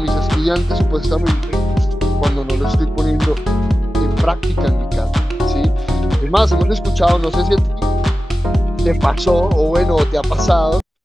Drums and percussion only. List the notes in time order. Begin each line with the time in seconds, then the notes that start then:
0.08 closed hi-hat, open hi-hat
0.21 snare
0.31 kick, snare, clap, closed hi-hat
0.56 finger snap, snare, closed hi-hat, open hi-hat
0.80 kick, closed hi-hat
1.04 closed hi-hat, open hi-hat
1.18 closed hi-hat
1.28 kick, snare, clap, closed hi-hat
1.43 finger snap, snare
1.53 closed hi-hat, open hi-hat
1.68 snare
1.77 kick, closed hi-hat
1.91 closed hi-hat
2.01 finger snap, snare, closed hi-hat, open hi-hat
2.25 kick, snare, clap, closed hi-hat
2.50 finger snap, closed hi-hat, open hi-hat
2.74 kick, closed hi-hat
2.98 closed hi-hat, open hi-hat
3.22 kick, snare, clap, open hi-hat
3.37 finger snap, closed hi-hat
3.46 closed hi-hat, open hi-hat
3.61 snare
3.71 kick, closed hi-hat
3.95 closed hi-hat, open hi-hat
4.09 snare
4.19 kick, snare, clap, closed hi-hat
4.43 finger snap, snare, closed hi-hat, open hi-hat
4.67 kick, closed hi-hat
4.91 closed hi-hat, open hi-hat
5.06 closed hi-hat
5.15 kick, snare, clap, closed hi-hat
5.30 finger snap, snare
5.40 closed hi-hat, open hi-hat
5.54 snare
5.64 kick, closed hi-hat
5.78 closed hi-hat
5.88 finger snap, snare, closed hi-hat, open hi-hat
6.12 kick, snare, clap, closed hi-hat
6.37 finger snap, snare, open hi-hat
6.52 closed hi-hat
6.61 kick, closed hi-hat
6.84 closed hi-hat, open hi-hat
7.09 kick, snare, clap, open hi-hat
7.24 finger snap, closed hi-hat
7.33 closed hi-hat, open hi-hat
7.48 snare
7.58 kick, closed hi-hat
7.82 closed hi-hat, open hi-hat
7.97 snare
8.06 kick, snare, clap, closed hi-hat
8.30 finger snap, snare, closed hi-hat, open hi-hat
8.55 kick, closed hi-hat
8.79 closed hi-hat, open hi-hat
8.94 closed hi-hat
9.02 kick, snare, clap, closed hi-hat
9.17 finger snap, snare
9.27 closed hi-hat, open hi-hat
9.41 snare
9.51 kick, closed hi-hat
9.65 closed hi-hat
9.75 finger snap, snare, closed hi-hat, open hi-hat
9.99 kick, snare, clap, closed hi-hat
10.24 finger snap, closed hi-hat, open hi-hat
10.48 kick, closed hi-hat
10.72 closed hi-hat, open hi-hat